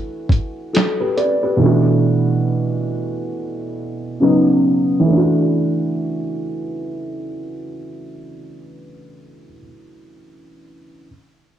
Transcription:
Already playing: E3 A3 D4 F#4
0.29 kick, closed hi-hat
0.73 F#4 A4, snare, closed hi-hat
1.00 G4 B4
1.17 B4 D5, closed hi-hat
1.43 G4 B4
1.57 B2 E3
1.61 A3 D4
1.66 F#4
4.20 C#3 F#3 B3
4.24 D#4
4.99 E3
5.05 A3
5.11 D4
5.17 F#4

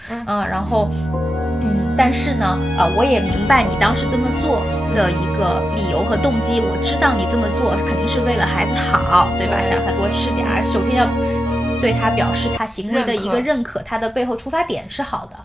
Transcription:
0.42 D#2 C#4 A#4 F#5
1.13 C5 C6
2.57 G#5
3.28 D#2 D#3 C#4 A#4 C#5 F#5 A#5, taiko, impact
3.65 C#5 C#6
4.35 F5, taiko
4.71 D#5
5.79 F5
6.14 D#2 D#3 C#4 A#4 C#5 F#5 A#5
6.50 A#4 A#5
6.86 F5
7.57 D#5 F6
8.29 F#5
9.00 A#1 D#2 A#2 C#4 A#4 C#5 F5 A#5, taiko
9.72 A#4
10.08 D#5
10.44 C#5
11.50 D#5
11.86 A#1 D#2 A#2 C#4 A#4 C#5 F5 A#5
12.19 C6

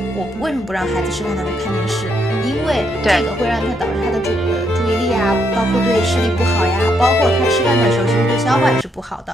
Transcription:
Already playing: C2 A4 F5
0.35 A3
0.80 D2 F4 A#4
1.01 F4 A4
1.23 D2 F4 A4
1.45 F4 D5
1.65 A2 G4 C#5
1.88 G4
2.09 A2 G4 E5
2.30 G4 C#5
2.52 D2 F4 A4 D5
2.73 A4 E5
2.94 D2 A4 F5
3.17 A4
3.38 D2 F4 A4 D5
3.60 A4 C5
3.81 D2 G4 A4 A#4
4.02 A4
4.24 F2 F4 A4 D5
4.46 A4 C5
4.67 F2 A4 C5
4.88 A4 F5
5.09 C2 G4 A#4 E5
5.31 A#4
5.52 C2 E4 A#4 G5
5.73 A#4 E5
5.95 F2 F4 A4 F5
6.15 A4 G5
6.37 F2 F4 A4 A5
6.58 A4
6.79 F2 A4 F5
7.00 A4 E5
7.21 F2 G4 A4 D5
7.42 A4 C5
7.64 A#2 F4 A#4 D5
7.85 A#4
8.06 A#2 D4 A#4
8.28 A#4 D5
8.48 C3 E4 A#4 C5
8.71 A#4

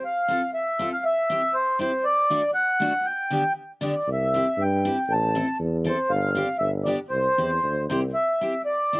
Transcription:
0.05 F5
0.28 C4 F4 A4
0.54 E5
0.79 C4 F4 A4
0.93 F5
1.05 E5
1.30 C4 E4 G4
1.54 C5
1.79 C4 E4 G4 C5
2.04 D5
2.30 A3 D4 F#4
2.54 F#5
2.80 A3 D4 F#4
3.05 G5
3.30 D3 B3 D4 G4
3.81 D3 B3 D4 G4
3.86 D5
4.07 C2
4.12 E5
4.34 C4 E4 G4
4.57 G2
4.62 G5
4.85 C4 E4 G4
5.08 A1 A5
5.35 C4 E4 A4
5.59 E2
5.84 C4 E4 A4 C5
6.09 G1 F5
6.35 C4 D4 G4
6.59 G1 E5
6.84 B3 D4 D5
6.88 G4
7.10 C2 C5
7.38 E2 C4 E4 G4
7.64 D2
7.89 C2 C4 E4 G4 C5
8.14 E5
8.41 C4 E4 G4
8.65 D5
8.93 C4 E4 G4

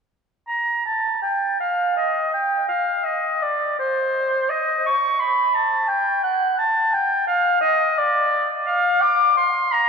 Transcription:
0.48 A#5
0.86 A5
1.22 G5
1.60 F5
1.97 D#5
2.33 G5
2.68 F5
3.04 D#5
3.42 D5
3.79 C5
4.49 D#5
4.86 C#6
5.20 B5
5.55 A5
5.88 G5
6.23 F#5
6.58 A5
6.94 G5
7.27 F5
7.61 D#5
7.98 D5
8.66 F5
9.01 D6
9.37 C6
9.72 A#5

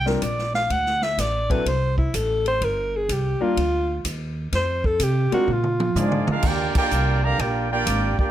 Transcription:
Already playing: C2
0.06 G3 C4 D4 F4 A#4, snare
0.22 A#1 D5, kick, hi-hat pedal, ride
0.38 snare
0.54 F5, snare
0.70 D2 F#5, kick, ride
0.86 snare
1.02 E5, snare
1.18 A1 D5, kick, snare, hi-hat pedal, ride
1.50 F#3 C4 D4 E4 A4 B4, kick, ride
1.65 C2 C5, kick, ride
1.98 E4, kick
2.14 A1 A4, kick, hi-hat pedal, ride
2.46 C5, ride
2.61 G1 A#4, kick, ride
2.96 G#4
3.09 C2 G4, kick, hi-hat pedal, ride
3.41 G3 A#3 D4 F4 A#4, muted upright bass stroke
3.57 D2, kick, ride
4.04 D#2, kick, hi-hat pedal, ride
4.52 F2 C5, kick, snare, ride
4.84 A4, kick
5.00 C3 G4, kick, hi-hat pedal, ride
5.32 G#3 C4 D4 F4 F#4 A#4, muted upright bass stroke, ride
5.48 A#2, mid tom
5.52 F4
5.64 mid tom
5.80 high tom
5.95 G#2 F3 G#3 A#3 D4 F4 G#4 D5, hi-hat pedal, mid tom
6.12 mid tom
6.27 G#3 D4 F4 G#4 A#4 F5, muted upright bass stroke, mid tom
6.42 D#2 F4 D5 G5, kick, crash
6.47 A#3 D4 G4 A#4
6.75 A#3 D4 F4 G4 A#4 D5 G5, kick, crash
6.91 C2, hi-hat pedal
7.25 D3 G3 A#3 G4 D5 F5 A#5
7.39 A#1 A#3 D4 F4 G4 A#4 D5 G5, kick, ride
7.71 A#3 D4 F4 G4 A#4 D5 G5
7.86 G#1, kick, hi-hat pedal, ride
8.19 A#3 D4 F4 G4 A#4 D5 G5, muted upright bass stroke, kick

